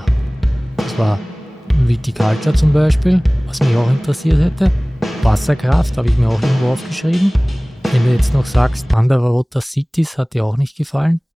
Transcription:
0.07 kick
0.43 kick
0.79 snare
1.70 kick
2.20 snare
2.54 kick
2.90 kick
3.25 kick
3.61 snare
4.31 kick
4.66 kick
5.02 snare
5.23 kick, snare
5.72 kick, closed hi-hat
6.07 kick, closed hi-hat
6.29 snare
6.42 snare, closed hi-hat
6.78 closed hi-hat
7.13 closed hi-hat
7.35 kick
7.48 closed hi-hat
7.84 snare, closed hi-hat
8.19 kick, closed hi-hat
8.54 kick, closed hi-hat
8.90 kick, closed hi-hat

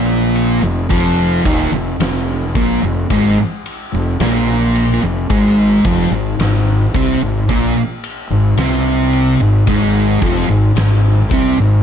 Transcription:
Already playing: A#1 A#2 A#3
0.36 ride
0.62 F1 F2
0.89 F1 F2 F3, kick, ride
1.45 D#1 D#2 D#3, kick, ride
1.72 F1 F2
2.00 F1 F2, snare, ride
2.55 A#1 A#2 A#3, kick, ride
2.82 F1 F2
3.10 G#1 G#2 G#3, kick, ride
3.66 ride
3.93 F1 F2
4.20 A#1 A#2 A#3, snare, ride
4.75 ride
5.02 F1 F2
5.30 G#1 G#2 G#3, kick, ride
5.85 F1 F2 F3, kick, ride
6.11 G#1 G#2
6.38 G#1 G#2, snare, ride
6.94 C2 C3 C4, kick, ride
7.22 G#1 G#2
7.49 A#1 A#2 A#3, kick, ride
8.04 ride
8.30 G#1 G#2
8.57 C2 C3 C4, snare, ride
9.13 ride
9.41 G#1 G#2
9.67 G#1 G#2 G#3, kick, ride
10.22 F1 F2 F3, kick, ride
10.49 G#1 G#2
10.76 G#1 G#2, snare, ride
11.30 C2 C3 C4, kick, ride
11.58 G#1 G#2

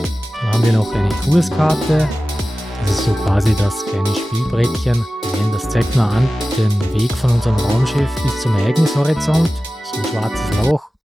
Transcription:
Already playing: B5
0.04 G3 F#5, kick, closed hi-hat, tambourine
0.23 closed hi-hat, tambourine
0.34 D5
0.52 B3 D4 F#4 G4, closed hi-hat, tambourine
0.63 snare, closed hi-hat, tambourine
0.81 tambourine
0.92 A1 B4
1.10 B4, kick, snare, closed hi-hat, tambourine
1.17 closed hi-hat
1.22 F#2, closed hi-hat, tambourine
1.31 closed hi-hat
1.40 tambourine
1.51 F#2 B3 D4 F#4 G4
1.69 D2 B3 D4 F#4 G4 A4, closed hi-hat, tambourine
1.81 B1, snare, tambourine
1.99 closed hi-hat, tambourine
2.10 D2, snare
2.29 closed hi-hat, tambourine
2.39 B1 A4 G5 C#6, kick, closed hi-hat, tambourine
2.58 closed hi-hat, tambourine
2.87 C#4 E4 G4 A4, closed hi-hat, tambourine
2.98 snare, closed hi-hat, tambourine
3.17 tambourine
3.28 kick
3.45 kick, closed hi-hat, tambourine
3.57 snare, closed hi-hat, tambourine
3.76 tambourine
3.86 C#4 E4 G4 A4, snare
4.05 C#4 E4 G4 A4, closed hi-hat, tambourine
4.16 snare, closed hi-hat, tambourine
4.34 closed hi-hat, tambourine
4.45 B1
4.64 E2 C#4 E4 G4 A4, closed hi-hat, tambourine
4.75 F#4, kick, closed hi-hat, tambourine
4.94 closed hi-hat, tambourine
5.23 C#4 D4 F#4 A4, snare, closed hi-hat, tambourine
5.28 closed hi-hat
5.34 snare, closed hi-hat, tambourine
5.43 closed hi-hat
5.52 tambourine
5.63 A1
5.81 kick, snare, closed hi-hat, tambourine
5.90 B1, snare, closed hi-hat, tambourine
6.10 B1, tambourine
6.40 C#4 D4 F#4 A4, closed hi-hat, tambourine
6.50 snare, closed hi-hat, tambourine
6.69 closed hi-hat, tambourine
6.81 C#4 D4 F#4 A4, kick, snare
6.99 closed hi-hat, tambourine
7.09 B1 A4 D5 B5, kick, closed hi-hat, tambourine
7.28 closed hi-hat, tambourine
7.58 B3 D4 F#4 A4, closed hi-hat, tambourine
7.69 snare, closed hi-hat, tambourine
7.87 tambourine
7.98 E4 A4, kick
8.16 kick, closed hi-hat, tambourine
8.28 B4, snare, closed hi-hat, tambourine
8.46 B4, tambourine
8.57 B3 D4 F#4 A4, snare
8.76 B3 D4 F#4 A4, closed hi-hat, tambourine
8.86 snare, closed hi-hat, tambourine
9.04 closed hi-hat, tambourine
9.16 D2 B4 E5
9.34 E2 B3 D4 F#4 A4, closed hi-hat, tambourine
9.45 G3 F#5 B5, kick, closed hi-hat, tambourine
9.64 closed hi-hat, tambourine
9.93 B3 D4 F#4 G4, closed hi-hat, tambourine
10.04 snare, closed hi-hat, tambourine
10.22 tambourine
10.33 A1 D5
10.52 D5, kick, snare, closed hi-hat, tambourine
10.62 F#2, closed hi-hat, tambourine

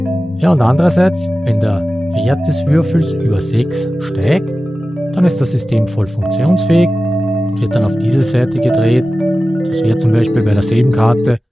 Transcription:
0.05 G2 F3 C4 E5
0.58 G2 F3 C4 D5
0.64 G2 F3 C4 D5
0.71 C4 D5
0.76 G2 F3 C4 D5
0.85 F3 C4 D5
0.92 G2 F3 C4 D5
1.00 G2 C4 D5
1.05 F3 C4 D5
1.13 G2 F3 C4 D5
1.21 G2 F3 C4 D5
1.28 F3 C4 D5
1.36 G2 C4 D5
1.42 F3 D5
1.47 G2 C4 D5
1.52 F3 C4
1.57 G2 F3 D5
1.62 C4 D5
1.69 G2 F3 C4 D5
1.77 G2 F3 C4 D5
1.84 C4
1.88 G2 F3 C4 D5
1.95 F3 D5
1.99 G2 C4 D5
2.07 G2 F3 C4
2.13 F3 C4 E5
2.22 G2 F3 C4
2.27 F#5
2.31 G2 F3 C4
2.38 C4 E5
2.43 G2 F3 C4
2.53 G2 F3 C4 D5
2.67 C3 E3 D4 C5
2.75 C3 E3 D4
2.81 C3 E3 D4 B4
2.91 C3 E3 D4 G4
2.99 C3 E3 D4
3.07 E3 D4 A4
3.11 C3
3.16 E3 D4
3.20 C3 D4 G4
3.25 E3
3.29 C3 D4
3.33 E3
3.39 C3 D4
3.43 E3
3.47 C3 D4
3.52 C3 E3 D4
3.59 E3 A4
3.64 C3 D4
3.68 E3 D4 B4
3.75 C3 E3 D4
3.83 C3 E3 D4
3.93 C3 E3 D4
4.01 C3 E3 D4
4.09 C3 E3 D4 G4
4.19 C3 E3 D4 A4
4.28 C3 E3 D4
4.36 C3 E3 D4
4.44 C3 E3 D4 C5
4.51 E3 D4
4.57 C3 D4
4.63 C3 E3
4.67 E3 D4
4.75 C3 D4
4.80 C3 E3 D4
4.89 C3 E3 D4
4.96 E3 D4 D5
5.02 C3
5.07 E3 D4
5.11 C3
5.22 A2 G3 D4 B4
5.60 C5
5.72 A2 G3 D4 D5
6.22 A2 G3 D4 E5
6.30 A2 G3 D4 E5
6.37 A2 G3 D4 E5
6.44 G3 D4 E5
6.50 A2 E5
6.55 A2 G3 D4 E5
6.63 G3 D4 E5
6.69 A2 D4
6.75 A2 G3 E5
6.81 G3 D4 E5
6.86 A2 D4 E5
6.93 A2 G3
6.97 D4 E5
7.01 A2 G3 D4 E5
7.12 A2 G3 D4 E5
7.19 G3 D4 E5
7.24 A2
7.28 G3 D4 E5
7.34 A2 G3 E5
7.39 D4
7.44 A2 G3 D4
7.53 A2 G3 D4
7.63 A2
7.71 D3 F#3 E4 D5
7.78 D3 F#3 E4
7.86 D3 F#3 E4
7.95 D3 F#3 E4
8.03 F#3 E4
8.08 D3 E4
8.13 F#3
8.19 D3 F#3 E4 C5
8.26 D3 F#3 E4
8.34 D3 E4
8.39 F#3 E4
8.46 D3 F#3 E4
8.54 D3 F#3 E4 D5
8.63 D3 E4
8.69 D3 F#3 E4 E5
8.76 D3 F#3 E4
8.83 D3 E4
8.88 F#3 E4
8.94 D3 F#3
8.98 E4
9.02 D3 F#3 E4
9.12 D3 F#3 E4
9.20 D3 F#3 E4 D5
9.27 D3 F#3 E4
9.35 D3 E4
9.41 F#3 E4
9.47 D3 F#3 E4
9.55 D3 E4
9.60 D3 F#3 C5
9.65 E4
9.70 D3 F#3 E4 B4
9.79 D3 F#3 E4
9.88 D3 F#3 E4
9.95 F#3 E4
10.00 D3 E4
10.06 D3 F#3 E4
10.13 F#3 E4 A4
10.18 D3
10.27 A#2 G#3 D4 A4
10.34 A#2 G#3 D4 A4
10.41 G#3 D4 A4
10.48 A#2 G#3 D4 A4
10.55 A#2 G#3 D4 A4
10.62 D4 A4
10.67 A#2 G#3 A4
10.71 D4
10.76 A#2 G#3 D4 A4
10.84 A#2 G#3 D4 A4
10.91 A#2 G#3 D4 A4
10.98 G#3 D4 A4
11.04 A#2 A4
11.09 G#3 D4 A4
11.15 A#2 G#3 D4
11.19 A4
11.24 A#2 G#3 D4 A4

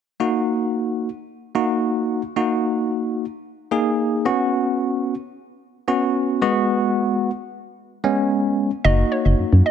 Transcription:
0.20 A#3 D#4 F#4
1.55 A#3 D#4 F#4
2.36 A#3 D#4 F#4
3.71 A#3 D#4 G#4
4.25 B3 C#4 F#4
5.88 B3 C#4 F#4
6.42 G#3 B3 F#4
8.04 G#3 B3 C#4
8.84 F#1 A#3 D#4 F#4 D#5
9.12 C#5
9.26 F#1
9.39 F#2
9.53 F#2
9.66 D#5

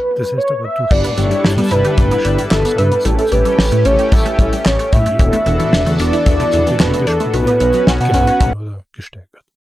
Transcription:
Already playing: B4
0.38 C#5
0.64 E5
0.91 G1 G3 D4 E4 G4 A4 B4 D5, kick, crash
1.04 B3, closed hi-hat
1.18 G1 G3 D4 E4 G4 C#5, closed hi-hat
1.31 G3, closed hi-hat
1.44 G1 E4, snare
1.58 G2 B3, closed hi-hat
1.71 G1 D4 E4 G4 B4, closed hi-hat
1.85 G4, closed hi-hat
1.98 G1 G3, kick, closed hi-hat
2.11 B3, closed hi-hat
2.25 G1 G3, closed hi-hat
2.38 G3, closed hi-hat
2.51 G1 E4 A4, snare, clap
2.65 B3, closed hi-hat
2.78 G2 B4 E5, closed hi-hat
2.92 B3, closed hi-hat
3.05 A1 G3 A3 C#4 E4 G4 A4, closed hi-hat
3.19 A3, closed hi-hat
3.32 A1 G3 C#4 E4 G4 A4 B4, closed hi-hat
3.45 G3, closed hi-hat
3.59 A1 C#4, snare
3.72 A2 A3, closed hi-hat
3.85 A1 C#4 E4 G4 A4 C#5, closed hi-hat
3.99 G4, closed hi-hat
4.12 A1 G3 E5, kick, closed hi-hat
4.26 A3, closed hi-hat
4.39 A1 G3, kick, closed hi-hat
4.53 G3, closed hi-hat
4.66 A1 C#4 C#5, snare, clap
4.79 A3, closed hi-hat
4.93 A2 C#5 E5, kick, closed hi-hat
5.06 A3, closed hi-hat
5.19 E1 E3 B3 D4 E4 F#4 A4, kick, closed hi-hat
5.33 A3, closed hi-hat
5.46 E1 E3 B3 D4 E4 A4, closed hi-hat
5.60 E3, closed hi-hat
5.73 E1 D4, snare
5.86 E2 A3, closed hi-hat
6.00 E1 B3 D4 E4 A4 D5, closed hi-hat
6.13 E4, closed hi-hat
6.26 E1 E3, kick, closed hi-hat
6.40 A3, closed hi-hat
6.53 E1 E3, closed hi-hat
6.67 E3, closed hi-hat
6.80 E1 D4 B4, snare, clap
6.94 A3, closed hi-hat
7.07 E2 A4 D5, closed hi-hat
7.20 A3, closed hi-hat
7.33 B1 F#3 B3 C#4 F#4 B4, closed hi-hat
7.47 B3, closed hi-hat
7.60 B1 F#3 B3 C#4 F#4 B4, closed hi-hat
7.74 F#3, closed hi-hat
7.87 B1 C#4 F#5, snare
8.01 B2 B3, closed hi-hat
8.14 B1 B3 C#4 F#4 B4, closed hi-hat
8.27 F#4, closed hi-hat
8.40 B1 F#3, kick, closed hi-hat

